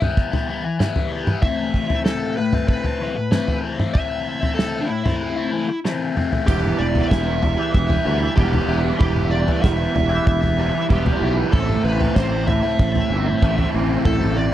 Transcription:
0.00 G3 B3 E4, floor tom, mid tom
0.17 kick
0.32 G3 B3 E4, floor tom
0.48 E3 G3 B3 E4
0.64 muted overdriven electric guitar stroke
0.79 E3 G3 B3 E4, snare, mid tom
0.96 floor tom
1.11 E3 G3 B3 E4
1.26 G3 B3 E4, mid tom
1.42 A2 E3 A3 C4 E4 E5, kick, floor tom
1.74 kick
1.89 A3 C4 E4, floor tom
2.05 A2 E3 A3 C4 E4 A4, snare
2.37 B4, muted overdriven electric guitar stroke
2.53 A3 C4 E4, floor tom, mid tom
2.68 B4, kick
2.84 A3 C4 E4, floor tom
3.01 E3 A3 C4 E4
3.16 muted overdriven electric guitar stroke
3.31 A2 E3 A3 C4 E4, snare, mid tom
3.48 floor tom
3.62 E3 A3 C4 E4
3.79 A3 C4 E4, mid tom
3.94 A2 E3 A3 C4 E4 E5, kick, floor tom
4.41 A3 C4 E4, floor tom
4.54 A2 E3 A3 C4 E4 A4
4.59 snare
4.81 D4
4.86 E4, muted overdriven electric guitar stroke
5.04 A3 C4 E4, floor tom, mid tom
5.36 A3 C4 E4
5.51 E3 A3 C4 E4
5.68 muted overdriven electric guitar stroke
5.85 A2 E3 A3 C4 E4, snare
6.16 E3 A3 C4 E4, mid tom
6.31 A3 C4 E4, floor tom
6.47 E1 E3 G3 B3 E4 G4, kick, floor tom, crash
6.63 G3 B3 E4, mid tom
6.78 E1 E3 G3 B3 E4 D5
6.95 G3 B3 E4, floor tom
7.02 D5
7.09 E1 E3 G3 B3 E4 E5, kick, snare
7.27 G3 B3 E4
7.42 E3 G3 B3 E4, muted overdriven electric guitar stroke, floor tom
7.57 G3 B3 E4, muted overdriven electric guitar stroke
7.73 E1 E5, kick
7.88 G3 B3 E4, floor tom
8.04 D2 E3 G3 B3 E4
8.20 G3 B3 E4, muted overdriven electric guitar stroke
8.36 E1 E3 G3 B3 E4 G4, kick
8.52 G3 B3 E4, floor tom
8.67 E1 E3 G3 B3 E4
8.84 G3 B3 E4
8.99 E1 E3 G3 B3 E4 G4, kick, floor tom
9.15 G3 B3 E4, mid tom
9.31 E3 G3 B3 E4 D5
9.46 G3 B3 E4, floor tom
9.62 E1 E3 G3 B3 E4 E5, kick, snare
9.78 G3 B3 E4
9.94 E1 E3 G3 B3 E4, muted overdriven electric guitar stroke, floor tom
10.09 G3 B3 E4, muted overdriven electric guitar stroke
10.26 E1 E5, kick
10.42 G3 B3 E4, floor tom
10.57 E3 G3 B3 E4
10.73 G3 B3 E4, muted overdriven electric guitar stroke
10.89 E1 E3 G3 B3 E4 G4, kick
11.05 G3 B3 E4, floor tom
11.22 B1 E3 G3 B3 E4
11.36 G3 B3 E4
11.52 A1 A2 E3 A3 C4 E4 A4, kick, floor tom
11.68 A3 C4 E4, mid tom
11.84 A1 E3 A3 C4 E4 B4
11.99 A3 C4 E4, floor tom
12.16 A1 A2 E3 A3 C4 E4 C5, kick, snare
12.32 A3 C4 E4
12.47 E3 A3 C4 E4 E5, muted overdriven electric guitar stroke, floor tom
12.63 A3 C4 E4, muted overdriven electric guitar stroke
12.79 A1, kick
12.95 A3 C4 E4, floor tom
13.10 G1 E3 A3 C4 E4
13.26 A3 C4 E4, muted overdriven electric guitar stroke
13.42 A1 A2 E3 A3 C4 E4, kick
13.56 A3 C4 E4, floor tom
13.72 A1 E3 A3 C4 E4
13.88 A3 C4 E4
14.04 A1 A2 E3 A3 C4 E4 A4, kick, floor tom
14.20 A3 C4 E4, mid tom
14.36 E3 A3 C4 E4 D5

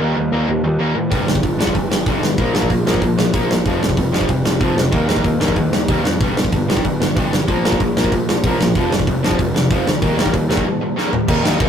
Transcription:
0.01 D#2 D#3 G3 A#3
0.17 D#2 D#3 G3
0.32 D#2 D#3 G3 A#3
0.48 D#2 D#3 G3
0.64 D#2 D#3 G3
0.79 D#2 D#3 G3 A#3
0.95 A2 D#3 G3
1.11 G1 G2 D3 G3, kick, open hi-hat
1.27 G1 G2 D3, snare
1.35 kick
1.43 G1 G2 D3, kick, open hi-hat
1.59 G2 D3 G3, snare
1.67 kick
1.75 G1 G2 D3, kick, open hi-hat
1.90 G1 G2 D3, snare
2.06 G1 G2 D3 G3, kick, open hi-hat
2.22 G1 G2 D3, snare
2.38 A#1 A#2 F3 A#3, kick, open hi-hat
2.54 A#1 A#2 F3 A#3, snare
2.62 kick
2.70 A#1 A#2 F3, kick, open hi-hat
2.86 A#1 A#2 F3 A#3, snare
2.94 kick
3.01 A#1 A#2 F3, kick, open hi-hat
3.17 A#1 A#2 F3, snare
3.33 A#1 A#2 F3 A#3, kick, open hi-hat
3.49 A#1 A#2 F3, snare
3.65 F1 F2 C3 F3, kick, open hi-hat
3.81 F1 F2 C3, snare
3.89 kick
3.97 F1 F2 C3, kick, open hi-hat
4.12 F2 C3 F3, snare
4.21 kick
4.29 F1 F2 C3, kick, open hi-hat
4.44 F1 F2 C3, snare
4.60 F1 F2 C3 F3, kick, open hi-hat
4.75 F1 F2 C3, snare
4.91 D#2 D#3 G3 A#3, kick, open hi-hat
5.08 D#2 D#3 G3 A#3, snare
5.16 kick
5.24 D#2 D#3 G3, kick, open hi-hat
5.40 D#2 D#3 G3 A#3, snare
5.48 kick
5.56 D#2 D#3 G3, kick, open hi-hat
5.71 D#2 D#3 G3, snare
5.88 D#2 D#3 G3 A#3, kick, open hi-hat
6.04 F2 D#3 G3, snare
6.21 G1 G2 D3 G3, kick, open hi-hat
6.36 G1 G2 D3, snare
6.44 kick
6.52 G1 G2 D3, kick, open hi-hat
6.68 G2 D3 G3, snare
6.77 kick
6.84 G1 G2 D3, kick, open hi-hat
7.00 G1 G2 D3, snare
7.16 G1 G2 D3 G3, kick, open hi-hat
7.32 G1 G2 D3, snare
7.48 A#1 A#2 F3 A#3, kick, open hi-hat
7.64 A#1 A#2 F3 A#3, snare
7.72 kick
7.80 A#1 A#2 F3, kick, open hi-hat
7.96 A#1 A#2 F3 A#3, snare
8.04 kick
8.12 A#1 A#2 F3, kick, open hi-hat
8.27 A#1 A#2 F3, snare
8.44 A#1 A#2 F3 A#3, kick, open hi-hat
8.59 A#1 A#2 F3, snare
8.75 F1 F2 C3 F3, kick, open hi-hat
8.91 F1 F2 C3, snare
8.99 kick
9.07 F1 F2 C3, kick, open hi-hat
9.23 F2 C3 F3, snare
9.31 kick
9.39 F1 F2 C3, kick, open hi-hat
9.54 F1 F2 C3, snare
9.70 F1 F2 C3 F3, kick, open hi-hat
9.86 D2 F2 C3, snare
10.02 D#2 D#3 G3 A#3, kick, open hi-hat
10.17 D#2 D#3 G3 A#3, snare
10.26 kick
10.33 D#2 D#3 G3, kick, open hi-hat
10.48 D#2 D#3 G3 A#3, snare
10.57 kick
10.66 D#3 G3
10.81 D#3 G3
10.96 D#3 G3 A#3, snare
11.12 D#3 G3, floor tom
11.28 D#2 D#3 G3 A#3 D#4, kick, crash
11.43 D#2 D#3 G3 A#3 D#4, snare
11.59 D#2 D#3 G3 A#3 D#4, kick, crash

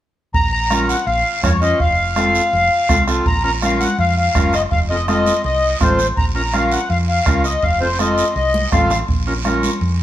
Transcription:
0.34 A#1 A#5, bombo low, long guiro
0.52 A#5
0.70 C#4 F4 A#4, bombo rim, high conga, short guiro
0.89 F#5, short guiro
1.07 A#1 F5, long guiro
1.43 F2 C#4 F4 A#4 C#5, bombo low, bombo rim, high conga, short guiro
1.61 C#4 F4 C5 D#5, short guiro
1.80 F1 F5, bombo low, long guiro
2.16 C4 F4 A4, bombo rim, high conga, short guiro
2.35 short guiro
2.53 F1, long guiro
2.89 C2 C4 F4 A4, bombo low, bombo rim, high conga, short guiro
3.07 C4 F4 A4, bombo rim, short guiro
3.26 A#1 A#5, bombo low, long guiro
3.43 C#4 F4 A#4 A#5
3.62 C#4 F4 A#4 F5, bombo rim, high conga, short guiro
3.80 F#5, high conga, short guiro
3.98 F2 F5, long guiro
4.17 F5
4.35 F#1 C#4 F4 A#4, bombo low, bombo rim, high conga, short guiro
4.53 D#5, bombo rim, short guiro
4.71 F1 F5, bombo low, long guiro
4.89 C4 F4 A4 D#5
5.08 C4 F4 A4 D#5, bombo rim, high conga, short guiro
5.26 high conga, short guiro
5.44 C2 D#5, long guiro
5.80 A1 C4 F4 A4 C5, bombo low, bombo rim, high conga, short guiro
5.99 short guiro
6.17 A#1 A#5, bombo low, long guiro
6.35 C#4 F4 A#4 A#5
6.53 C#4 F4 A#4 F5, bombo rim, high conga, short guiro
6.72 F#5, short guiro
6.90 F2 F5, long guiro
7.08 F5
7.26 C#2 C#4 F4 A#4, bombo low, bombo rim, high conga, short guiro
7.44 D#5, short guiro
7.63 F1 F5, bombo low, long guiro
7.81 C4 F4 A4 C5
7.99 C4 F4 A4 D#5, bombo rim, high conga, short guiro
8.18 short guiro
8.36 C2 D#5, long guiro
8.54 high conga
8.72 A1 C4 F4 A4 F5, bombo low, bombo rim, high conga, short guiro
8.90 bombo rim, low conga, short guiro
9.08 A#1, bombo low, long guiro
9.27 C#4 F4 A#4
9.45 C#4 F4 A#4, bombo rim, high conga, short guiro
9.63 high conga, short guiro
9.81 F2, long guiro

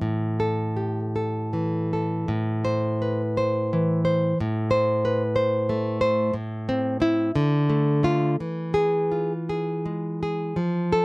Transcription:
0.01 A2
0.40 A4
0.77 G4
1.16 A4
1.53 E3
1.93 A4
2.28 A2
2.65 C5
3.02 B4
3.37 C5
3.73 E3
4.05 C5
4.40 A2
4.71 C5
5.05 B4
5.36 C5
5.69 A3
6.01 C5
6.34 A2
6.69 C4
7.00 C4 E4
7.35 D3
7.69 A3
8.03 A3 F4
8.40 E3
8.74 G#4
9.12 F4
9.49 G#4
9.86 G#3
10.23 G#4
10.56 F3
10.93 A4

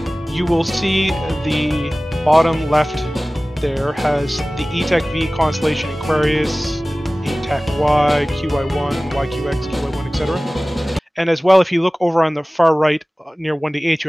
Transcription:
Already playing: E3 A3 C#4 E4 F#4
0.06 F#1 E4 C#5, kick, closed hi-hat
0.26 F#1 C#4 A4, closed hi-hat
0.46 F#2 E3 A3 C#4 F#4, kick, closed hi-hat
0.66 F#1 E3 A3 C#4 F#4, snare, closed hi-hat
0.87 F#1 E3 A3 C#4 F#4, open hi-hat
1.09 E1 E3 B3 D4 G#4 C#5, kick, closed hi-hat
1.29 E1 C#4 A4, kick, closed hi-hat
1.41 B3 D4 G#4
1.50 E1 D4 B4, snare, closed hi-hat
1.70 E1 E4 B4 C#5, kick, closed hi-hat
1.91 E1 D4 B4, kick, closed hi-hat
2.11 E2 E3 B3 D4 G#4, kick, closed hi-hat
2.32 E1 E3 B3 D4 G#4, snare, closed hi-hat
2.53 B1 F#3 A3 D#4 F#4 A4 B4, kick, open hi-hat
2.73 B2 F#3 A3 D#4 F#4, closed hi-hat
2.94 B1, kick, closed hi-hat
3.04 A3 C#4 D#4 F#4 A4
3.14 B1 D#4 A4, snare, closed hi-hat
3.35 B1 D#4 B4, kick, closed hi-hat
3.56 B1 D#4 A4, kick, closed hi-hat
3.76 B2 F#3 A3 D#4 F#4, kick, closed hi-hat
3.97 B1 F#3 A3 D#4 F#4 G#4, snare, closed hi-hat
4.18 B1 F#3 A3 D#4 F#4, open hi-hat
4.38 F#1 F#2 C#3 E3 A3 C#4 F#4 A4, kick, closed hi-hat
4.59 F#1 B3 G#4, kick, closed hi-hat
4.70 E3 A3 C#4 F#4
4.79 F#1 C#4 A4 C#5, snare, closed hi-hat
5.00 F#1 E4 B4 C#5, kick, closed hi-hat
5.20 F#1 E4 A4 B4, kick, closed hi-hat
5.41 F#2 E3 A3 C#4 F#4 A4, kick, closed hi-hat
5.54 B4
5.61 F#1 E3 A3 C#4 F#4, snare, closed hi-hat
5.79 F#1 E3 A3 B4, open hi-hat
5.83 C#4 E4 F#4 A4 C#5
6.02 F#1 F#2 C#3 E3 A3 C#4 E4 F#4, closed hi-hat
6.23 F#1, kick, closed hi-hat
6.34 E3 A3 C#4 F#4 A4
6.44 F#1 C#4 A4, snare, closed hi-hat
6.64 F#1 E4 C#5, kick, closed hi-hat
6.84 F#1 C#4 A4, closed hi-hat
7.05 F#2 E3 A3 C#4 F#4, kick, closed hi-hat
7.26 F#1 E3 A3 C#4 F#4, snare, closed hi-hat
7.46 F#1 E3 A3 C#4 F#4 C#5, open hi-hat
7.67 E1 E3 G#3 B3 D4 E4 G#4, kick, closed hi-hat
7.88 E1 A3 F#4, kick, closed hi-hat
7.97 B3 D4 G#4
8.08 E1 B3 G#4 B4, snare, closed hi-hat
8.28 E1 D4 G#4 B4, kick, closed hi-hat
8.49 E1 D4 B4, kick, closed hi-hat
8.70 E2 E3 B3 D4 F#4 G#4, kick, closed hi-hat
8.90 E1 E3 B3 D4 E4 G#4, snare, closed hi-hat
9.11 B1 F#3 A3 D#4 F#4 B4, kick, open hi-hat
9.31 B2 F#3 A3 D#4 F#4 B4, closed hi-hat
9.52 B1, kick, closed hi-hat
9.62 A3 C#4 D#4 F#4 A4
9.72 B1 A3 F#4, snare, closed hi-hat
9.93 B1 C#4 A4, kick, closed hi-hat
10.13 C#2 C#3 E3 B3 C#4 G#4, kick, snare
10.24 snare
10.34 C#3 E3 B3 C#4 G#4, snare
10.45 snare
10.55 C#2 E3 B3 C#4 E4 G#4 B4, snare
10.66 snare
10.75 C#2 E3 B3 C#4 G#4, snare
10.86 snare

